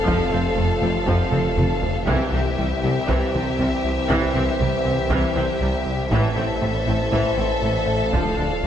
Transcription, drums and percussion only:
0.07 taiko medium
1.07 taiko medium
1.33 taiko mid medium
1.58 taiko mid medium
1.83 taiko low medium
2.08 taiko medium
3.09 taiko medium
4.10 taiko medium
5.11 taiko medium
6.12 taiko medium
7.12 taiko medium
8.13 taiko medium

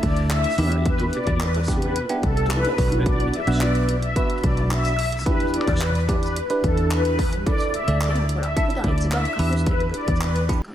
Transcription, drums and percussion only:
0.03 kick loud
0.03 closed hi-hat medium
0.17 closed hi-hat medium
0.30 clap loud
0.30 closed hi-hat loud
0.44 closed hi-hat medium
0.58 open hi-hat medium
0.72 closed hi-hat medium
0.86 kick loud
0.86 closed hi-hat medium
1.00 closed hi-hat soft
1.13 closed hi-hat medium
1.27 kick medium
1.27 closed hi-hat medium
1.40 clap loud
1.40 closed hi-hat loud
1.55 closed hi-hat medium
1.68 kick loud
1.68 closed hi-hat medium
1.82 closed hi-hat medium
1.96 closed hi-hat loud
2.09 closed hi-hat medium
2.23 kick loud
2.23 closed hi-hat medium
2.37 closed hi-hat medium
2.51 clap loud
2.51 closed hi-hat loud
2.65 closed hi-hat medium
2.78 kick loud
2.78 open hi-hat medium
2.92 closed hi-hat medium
3.06 kick loud
3.06 closed hi-hat medium
3.20 closed hi-hat soft
3.34 closed hi-hat medium
3.47 closed hi-hat medium
3.61 clap loud
3.61 closed hi-hat loud
3.75 closed hi-hat medium
3.89 closed hi-hat medium
4.03 closed hi-hat medium
4.16 kick loud
4.16 closed hi-hat loud
4.30 closed hi-hat medium
4.44 kick loud
4.44 closed hi-hat medium
4.57 closed hi-hat medium
4.71 clap loud
4.71 closed hi-hat medium
4.85 closed hi-hat medium
4.99 open hi-hat medium
5.12 closed hi-hat medium
5.26 kick loud
5.26 closed hi-hat medium
5.40 closed hi-hat soft
5.54 closed hi-hat medium
5.68 kick medium
5.68 closed hi-hat medium
5.81 clap loud
5.81 closed hi-hat loud
5.95 closed hi-hat medium
6.09 kick loud
6.09 closed hi-hat medium
6.23 closed hi-hat medium
6.36 closed hi-hat loud
6.50 closed hi-hat medium
6.64 kick loud
6.64 closed hi-hat medium
6.77 closed hi-hat medium
6.91 clap loud
6.91 closed hi-hat medium
7.05 closed hi-hat medium
7.19 kick loud
7.19 open hi-hat medium
7.33 closed hi-hat medium
7.47 kick loud
7.47 closed hi-hat medium
7.60 closed hi-hat soft
7.74 closed hi-hat medium
7.88 closed hi-hat medium
8.01 clap loud
8.01 closed hi-hat loud
8.16 closed hi-hat medium
8.29 closed hi-hat medium
8.43 closed hi-hat medium
8.57 kick loud
8.57 closed hi-hat loud
8.70 closed hi-hat medium
8.84 kick loud
8.84 closed hi-hat medium
8.98 closed hi-hat medium
9.11 clap loud
9.11 closed hi-hat loud
9.25 closed hi-hat medium
9.39 open hi-hat medium
9.53 closed hi-hat medium
9.66 kick loud
9.66 closed hi-hat medium
9.80 closed hi-hat soft
9.94 closed hi-hat medium
10.08 kick loud
10.08 closed hi-hat medium
10.21 clap loud
10.21 closed hi-hat loud
10.36 closed hi-hat medium
10.49 kick loud
10.49 closed hi-hat medium

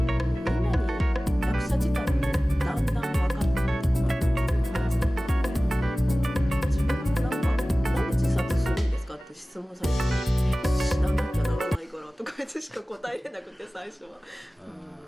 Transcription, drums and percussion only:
0.20 cross-stick loud
0.47 cross-stick loud
0.73 kick medium
0.73 cross-stick medium
1.00 kick loud
1.16 cross-stick medium
1.27 kick loud
1.27 shaker medium
1.43 shaker medium
1.69 shaker medium
1.81 shaker medium
1.95 shaker medium
2.07 kick medium
2.07 cross-stick medium
2.07 shaker medium
2.23 shaker medium
2.34 kick loud
2.34 cross-stick loud
2.34 shaker medium
2.50 shaker soft
2.61 cross-stick medium
2.61 shaker soft
2.77 shaker soft
2.87 cross-stick medium
2.87 shaker medium
3.04 shaker medium
3.14 kick loud
3.14 shaker medium
3.30 cross-stick medium
3.30 shaker medium
3.41 kick loud
3.41 shaker medium
3.57 shaker medium
3.83 kick medium
3.83 shaker medium
3.95 shaker medium
4.09 shaker medium
4.21 kick medium
4.21 shaker medium
4.38 shaker medium
4.48 kick medium
4.48 cross-stick loud
4.48 shaker medium
4.64 shaker soft
4.75 cross-stick loud
4.75 shaker soft
4.91 shaker soft
5.02 kick medium
5.02 cross-stick medium
5.02 shaker medium
5.18 shaker medium
5.29 kick loud
5.29 shaker medium
5.44 cross-stick medium
5.44 shaker medium
5.55 kick loud
5.55 shaker medium
5.71 shaker medium
5.98 shaker medium
6.10 shaker medium
6.24 shaker medium
6.36 kick medium
6.36 cross-stick medium
6.36 shaker medium
6.52 shaker medium
6.62 kick medium
6.62 cross-stick loud
6.62 shaker medium
6.79 shaker soft
6.89 cross-stick medium
6.89 shaker soft
7.06 shaker soft
7.16 cross-stick medium
7.16 shaker medium
7.33 shaker medium
7.43 kick loud
7.43 shaker medium
7.59 cross-stick medium
7.59 shaker medium
7.70 kick loud
7.70 shaker medium
7.86 shaker medium
7.96 shaker soft
8.12 shaker medium
8.24 shaker medium
8.38 shaker medium
8.50 kick medium
8.50 cross-stick medium
8.50 shaker medium
8.66 shaker medium
8.77 kick loud
8.77 snare medium
9.84 kick loud
9.84 crash loud
9.84 shaker medium
10.00 shaker medium
10.26 shaker medium
10.38 shaker medium
10.52 shaker medium
10.64 kick loud
10.64 cross-stick loud
10.64 open hi-hat medium
10.64 shaker medium
10.80 shaker medium
10.91 kick loud
10.91 cross-stick loud
10.91 shaker medium
11.07 shaker medium
11.18 cross-stick loud
11.18 shaker soft
11.34 shaker soft
11.45 cross-stick medium
11.45 shaker medium
11.61 shaker medium
11.71 kick loud
11.71 shaker medium

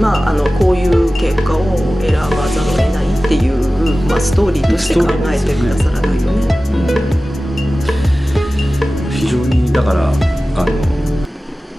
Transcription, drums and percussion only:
0.15 claves medium
0.15 shaker soft
0.38 shaker medium
0.46 cross-stick loud
0.61 kick loud
0.61 shaker soft
0.84 shaker medium
0.92 kick loud
1.07 shaker soft
1.15 claves medium
1.30 shaker medium
1.38 cross-stick loud
1.54 shaker soft
1.77 shaker medium
2.00 shaker soft
2.08 kick loud
2.08 claves soft
2.23 shaker medium
2.31 cross-stick loud
2.47 shaker soft
2.70 shaker medium
2.78 kick loud
2.93 shaker soft
3.16 shaker medium
3.24 cross-stick loud
3.40 kick loud
3.40 shaker soft
3.62 shaker medium
3.86 claves medium
3.86 shaker soft
4.09 shaker medium
4.16 cross-stick loud
4.32 kick loud
4.32 shaker soft
4.55 shaker medium
4.64 kick loud
4.79 shaker soft
4.86 claves medium
5.02 shaker medium
5.09 cross-stick loud
5.25 shaker soft
5.49 shaker medium
5.72 shaker soft
5.80 kick loud
5.80 claves soft
5.95 shaker medium
6.04 cross-stick loud
6.19 shaker soft
6.42 shaker medium
6.50 kick loud
6.65 shaker soft
6.89 shaker medium
6.96 cross-stick loud
7.12 kick loud
7.12 shaker soft
7.34 shaker medium
7.57 claves medium
7.57 shaker soft
7.81 shaker soft
7.89 cross-stick loud
8.04 kick loud
8.04 shaker soft
8.27 shaker medium
8.35 kick loud
8.51 shaker soft
8.59 claves medium
8.74 shaker medium
8.82 cross-stick loud
8.97 shaker soft
9.21 shaker medium
9.44 shaker soft
9.52 kick loud
9.52 claves soft
9.67 shaker soft
9.75 cross-stick loud
9.90 shaker soft
10.13 shaker medium
10.21 kick loud
10.37 shaker soft
10.60 shaker medium
10.67 cross-stick loud
10.83 kick medium
10.83 shaker soft
11.06 shaker medium

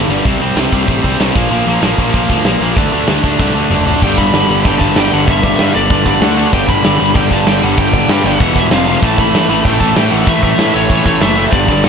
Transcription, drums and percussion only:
0.10 open hi-hat medium
0.25 kick loud
0.25 open hi-hat medium
0.41 open hi-hat medium
0.57 snare loud
0.57 open hi-hat medium
0.72 kick medium
0.72 open hi-hat medium
0.88 kick loud
0.88 open hi-hat medium
1.04 kick medium
1.04 open hi-hat medium
1.20 snare loud
1.20 open hi-hat medium
1.36 kick loud
1.36 open hi-hat medium
1.51 open hi-hat medium
1.67 open hi-hat medium
1.83 snare loud
1.83 open hi-hat medium
1.98 kick medium
1.98 open hi-hat medium
2.14 kick medium
2.14 open hi-hat medium
2.29 kick medium
2.29 open hi-hat medium
2.45 snare loud
2.45 open hi-hat medium
2.61 open hi-hat medium
2.76 kick loud
2.76 open hi-hat medium
2.93 open hi-hat medium
3.08 snare loud
3.08 open hi-hat medium
3.24 kick medium
3.24 open hi-hat medium
3.40 kick loud
3.40 snare medium
3.70 mid tom medium
3.87 floor tom medium
4.02 kick loud
4.02 crash loud
4.02 crash medium
4.18 kick loud
4.34 snare loud
4.34 crash medium
4.65 kick loud
4.65 crash medium
4.81 kick medium
4.96 snare loud
4.96 crash medium
5.28 kick loud
5.28 crash medium
5.43 kick loud
5.59 snare loud
5.59 crash medium
5.90 kick loud
5.90 crash medium
6.06 kick medium
6.22 snare loud
6.22 crash medium
6.53 kick loud
6.53 crash medium
6.69 kick loud
6.85 snare loud
6.85 crash medium
7.15 kick loud
7.15 crash medium
7.31 kick medium
7.47 snare loud
7.47 crash medium
7.78 kick loud
7.78 crash medium
7.93 kick loud
8.09 snare loud
8.09 crash medium
8.40 kick loud
8.40 crash medium
8.56 kick medium
8.71 snare loud
8.71 crash medium
9.03 kick loud
9.03 crash medium
9.18 kick loud
9.35 snare loud
9.35 crash medium
9.65 kick loud
9.65 crash medium
9.81 kick medium
9.96 snare loud
9.96 crash medium
10.27 kick loud
10.27 crash medium
10.43 kick medium
10.59 snare loud
10.59 crash medium
10.90 kick loud
10.90 crash medium
11.06 kick medium
11.21 snare loud
11.21 crash medium
11.53 kick loud
11.53 crash medium
11.68 kick medium
11.84 snare loud
11.84 crash medium

